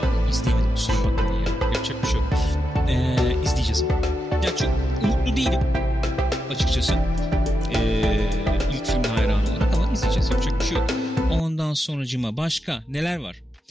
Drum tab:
HH |----------------|----------------|----------------|x-x-x-x-x-x-x-x-|
SD |----------oro---|------o----ro--o|----------oro---|------o----ro--o|
BD |o--o---o------o-|o--o--o-o--o----|o--o---o------o-|o--o--o-o--o----|

HH |x-x-x-x-x-x-x-x-|
SD |----------oro---|
BD |o--o---o------o-|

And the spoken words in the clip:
izleyemedim. Kusura bakmayın ya. Yapacak bir şey yok. E, izleyeceğiz ama. Ya çok umutlu değilim açıkçası. Ee, ilk filmin hayranı olarak ama izleyeceğiz. Yapacak bir şey yok. Ondan sonracıma başka neler var?